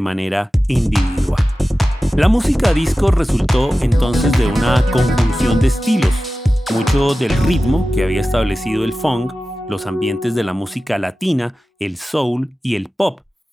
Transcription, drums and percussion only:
0.54 kick, closed hi-hat
0.65 closed hi-hat
0.75 open hi-hat
0.86 closed hi-hat
0.96 kick, clap, closed hi-hat
1.07 closed hi-hat
1.17 open hi-hat
1.28 closed hi-hat
1.39 kick, clap, closed hi-hat
1.49 closed hi-hat
1.60 open hi-hat
1.70 closed hi-hat
1.81 kick, clap, closed hi-hat
1.91 closed hi-hat
2.02 open hi-hat
2.13 closed hi-hat
2.23 kick, closed hi-hat
2.34 closed hi-hat
2.44 open hi-hat
2.55 closed hi-hat
2.65 kick, clap, closed hi-hat
2.76 closed hi-hat
2.87 open hi-hat
2.97 closed hi-hat
3.08 kick, closed hi-hat
3.18 closed hi-hat
3.29 open hi-hat
3.39 closed hi-hat
3.50 kick, clap, closed hi-hat
3.60 closed hi-hat
3.71 open hi-hat
3.82 closed hi-hat
3.92 kick, closed hi-hat, tambourine
4.02 closed hi-hat, tambourine
4.13 open hi-hat, tambourine
4.24 tambourine
4.34 kick, clap, closed hi-hat, tambourine
4.45 closed hi-hat, tambourine
4.55 open hi-hat, tambourine
4.66 tambourine
4.76 kick, clap, closed hi-hat, tambourine
4.87 closed hi-hat, tambourine
4.98 open hi-hat, tambourine
5.08 closed hi-hat, tambourine
5.19 kick, clap, closed hi-hat, tambourine
5.29 closed hi-hat, tambourine
5.39 open hi-hat, tambourine
5.51 closed hi-hat, tambourine
5.61 kick, closed hi-hat, tambourine
5.72 closed hi-hat, tambourine
5.82 open hi-hat, tambourine
5.93 closed hi-hat, tambourine
6.03 kick, clap, closed hi-hat, tambourine
6.14 closed hi-hat, tambourine
6.24 open hi-hat, tambourine
6.35 closed hi-hat, tambourine
6.46 kick, closed hi-hat, tambourine
6.56 closed hi-hat, tambourine
6.66 open hi-hat, tambourine
6.77 closed hi-hat, tambourine
6.88 kick, clap, closed hi-hat, tambourine
6.98 closed hi-hat, tambourine
7.09 open hi-hat, tambourine
7.19 closed hi-hat, tambourine
7.30 snare, floor tom, crash

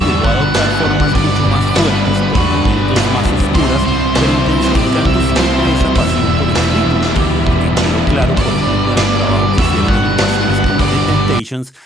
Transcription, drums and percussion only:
0.24 kick
0.54 snare, open hi-hat
1.00 kick
1.15 kick, open hi-hat
1.76 snare, open hi-hat
2.35 kick, open hi-hat
2.65 kick
2.96 snare, open hi-hat
3.25 kick
3.40 kick
3.55 kick, open hi-hat
4.15 snare, open hi-hat
4.61 snare
4.75 kick, open hi-hat
5.05 kick
5.36 snare, open hi-hat
5.81 kick
5.95 kick, open hi-hat
6.55 snare, open hi-hat
7.01 snare
7.16 kick, open hi-hat
7.47 kick
7.77 snare, open hi-hat
8.07 kick
8.22 kick
8.37 kick, open hi-hat
8.97 snare, open hi-hat
9.58 kick, open hi-hat
9.88 kick
10.18 snare, open hi-hat
10.64 kick
10.79 kick, open hi-hat

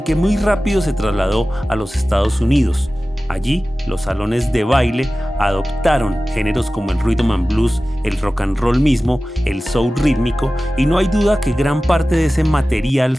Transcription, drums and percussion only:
0.08 closed hi-hat
0.70 closed hi-hat
1.32 closed hi-hat
1.63 kick
1.94 closed hi-hat
2.25 cross-stick
2.56 closed hi-hat
3.17 closed hi-hat
3.79 closed hi-hat
4.10 kick
4.41 closed hi-hat
4.72 cross-stick
5.03 closed hi-hat
5.65 closed hi-hat
6.27 closed hi-hat
6.58 kick
6.89 closed hi-hat
7.19 cross-stick
7.50 closed hi-hat
8.12 closed hi-hat
8.74 closed hi-hat
9.05 kick
9.36 closed hi-hat
9.66 cross-stick
9.97 closed hi-hat
10.59 closed hi-hat
11.21 closed hi-hat
11.52 kick
11.83 closed hi-hat
12.14 cross-stick
12.45 closed hi-hat

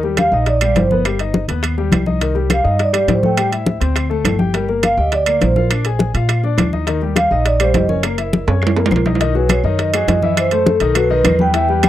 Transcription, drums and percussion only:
0.03 high bongo, high conga
0.17 high bongo, high conga, high timbale, low timbale, claves
0.32 high bongo
0.46 high bongo, high conga, high timbale
0.61 high bongo, high conga, high timbale, claves
0.76 high bongo, low bongo, high conga, high timbale, low timbale
0.91 high conga
1.05 high bongo, high conga, high timbale, claves
1.19 high bongo, high conga, high timbale
1.34 high bongo, high conga, low timbale
1.48 high bongo, high conga, high timbale
1.63 high bongo, high conga, high timbale, claves
1.78 high bongo, high conga
1.92 high bongo, low bongo, high conga, high timbale, low timbale, claves
2.06 high conga
2.21 high bongo, high timbale
2.35 high bongo, high conga
2.50 high bongo, high conga, high timbale, low timbale, claves
2.65 high bongo
2.79 high bongo, high conga, high timbale
2.94 high bongo, high conga, high timbale, claves
3.08 high bongo, low bongo, high conga, high timbale, low timbale
3.23 high conga
3.37 high bongo, high conga, high timbale, claves
3.52 high bongo, high conga, high timbale
3.66 high bongo, high conga, low timbale
3.81 high bongo, high conga, high timbale
3.96 high bongo, high conga, high timbale, claves
4.11 high bongo, high conga
4.25 high bongo, low bongo, high conga, high timbale, low timbale, claves
4.39 high conga
4.54 high bongo, high conga, high timbale
4.68 high bongo, high conga
4.83 high bongo, high conga, high timbale, low timbale, claves
4.98 high bongo
5.12 high bongo, high conga, high timbale
5.26 high bongo, high conga, high timbale, claves
5.41 high bongo, low bongo, high conga, high timbale, low timbale
5.56 high conga
5.71 high bongo, high conga, high timbale, claves
5.85 high bongo, high conga, high timbale
5.99 high bongo, high conga, low timbale
6.15 high bongo, high conga, high timbale
6.29 high bongo, high conga, high timbale, claves
6.43 high bongo, high conga
6.58 high bongo, low bongo, high conga, high timbale, low timbale, claves
6.73 high conga
6.87 high bongo, high conga, high timbale
7.01 high bongo, high conga
7.16 high bongo, high conga, high timbale, low timbale, claves
7.31 high bongo
7.45 high bongo, high conga, high timbale
7.60 high bongo, high conga, high timbale, claves
7.74 high bongo, low bongo, high conga, high timbale, low timbale
7.89 high conga
8.03 high bongo, high conga, high timbale, claves
8.18 high bongo, high conga, high timbale
8.33 high bongo, high conga, low timbale
8.48 high bongo, high conga, high timbale
8.62 high bongo, high conga, claves
8.67 low timbale
8.76 high bongo, high conga, high timbale
8.86 low timbale
8.91 high bongo, low bongo, high conga, claves
8.96 low timbale
9.06 high conga, low timbale
9.15 low timbale
9.21 high bongo, high conga, high timbale
9.35 high bongo, high conga
9.49 high bongo, high conga, high timbale, low timbale, claves
9.64 high bongo
9.79 high bongo, high conga, high timbale
9.93 high bongo, high conga, high timbale, claves
10.08 high bongo, low bongo, high conga, high timbale, low timbale
10.22 high conga
10.37 high bongo, high conga, high timbale, claves
10.51 high bongo, high conga, high timbale
10.66 high bongo, high conga, low timbale
10.80 high bongo, high conga, high timbale
10.95 high bongo, high conga, high timbale, claves
11.10 high bongo, high conga
11.25 high bongo, low bongo, high conga, high timbale, low timbale, claves
11.39 high conga
11.54 high bongo, high conga, high timbale
11.68 high bongo, high conga
11.83 high bongo, high conga, high timbale, low timbale, claves

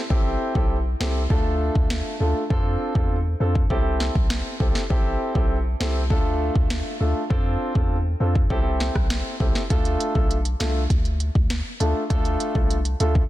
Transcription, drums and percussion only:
0.10 kick
0.55 kick
1.01 snare
1.30 kick
1.75 kick
1.90 snare
2.50 kick
2.95 kick
3.55 kick
3.70 kick
4.00 snare
4.15 kick
4.30 snare
4.60 kick
4.75 snare
4.90 kick
5.35 kick
5.81 snare
6.10 kick
6.55 kick
6.70 snare
7.30 kick
7.75 kick
8.35 kick
8.50 kick
8.80 snare
8.95 kick, cross-stick
9.10 snare
9.40 kick
9.55 snare
9.70 kick, closed hi-hat
9.85 closed hi-hat
10.00 closed hi-hat
10.15 kick
10.31 closed hi-hat
10.45 closed hi-hat
10.60 snare, closed hi-hat
10.90 kick, closed hi-hat
11.05 closed hi-hat
11.20 closed hi-hat
11.35 kick
11.50 snare, closed hi-hat
11.80 closed hi-hat
12.10 kick, closed hi-hat
12.25 closed hi-hat
12.40 closed hi-hat
12.55 kick
12.70 closed hi-hat
12.85 closed hi-hat
13.00 closed hi-hat
13.15 kick

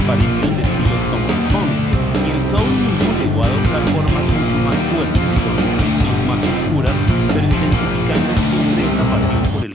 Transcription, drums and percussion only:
0.20 kick
0.42 snare, open hi-hat
0.64 kick
0.85 kick, open hi-hat
1.29 snare, open hi-hat
1.50 kick
1.72 open hi-hat
1.93 kick
2.14 snare, open hi-hat
2.57 kick, crash
3.00 snare, open hi-hat
3.43 kick, open hi-hat
3.65 kick
3.87 snare, open hi-hat
4.08 kick
4.29 kick, open hi-hat
4.72 snare, open hi-hat
5.15 kick, open hi-hat
5.36 kick
5.58 snare, open hi-hat
5.79 kick, crash
6.00 kick
6.43 snare, open hi-hat
6.86 kick, open hi-hat
7.08 kick
7.29 snare, open hi-hat
7.51 kick
7.72 kick, open hi-hat
8.15 snare, open hi-hat
8.37 kick, crash
8.59 snare
8.70 snare
8.80 high tom
8.91 high tom
9.01 mid tom
9.12 mid tom
9.23 floor tom
9.34 floor tom
9.44 kick, crash
9.56 snare

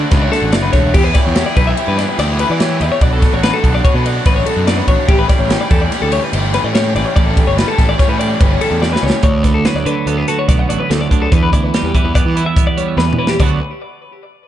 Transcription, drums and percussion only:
0.11 kick, snare, ride
0.33 snare, ride
0.52 snare, ride
0.73 kick, snare, ride
0.94 kick, crash
1.15 kick, snare, ride
1.35 snare, ride
1.57 kick, ride
1.77 ride
1.99 snare, ride
2.19 snare, ride
2.39 ride
2.60 snare, ride
2.81 ride
3.01 kick, ride
3.22 kick, snare, ride
3.43 snare, ride
3.64 kick, ride
3.85 kick, ride
4.06 ride
4.25 kick, snare, ride
4.46 ride
4.67 snare, ride
4.88 kick, ride
5.08 kick, ride
5.29 kick, snare, ride
5.50 snare, ride
5.71 kick, ride
5.92 snare, ride
6.12 ride
6.33 ride
6.54 snare, ride
6.75 snare, ride
6.96 ride
7.16 kick, ride
7.37 kick, ride
7.58 snare, ride
7.79 kick, snare, ride
7.99 kick, snare, ride
8.21 ride
8.41 kick, ride
8.61 ride
8.83 snare
8.96 snare
9.10 snare
9.23 kick, closed hi-hat
9.44 kick, snare, closed hi-hat
9.65 snare, closed hi-hat
9.86 closed hi-hat
10.07 closed hi-hat
10.28 snare, closed hi-hat
10.49 kick, snare, closed hi-hat
10.70 closed hi-hat
10.91 snare, closed hi-hat
11.11 kick, closed hi-hat
11.32 kick, closed hi-hat
11.53 kick, closed hi-hat
11.74 snare, closed hi-hat
11.95 kick, closed hi-hat
12.15 kick, closed hi-hat
12.37 closed hi-hat
12.57 kick, closed hi-hat
12.78 closed hi-hat
12.99 snare
13.13 mid tom
13.27 snare
13.40 kick, crash

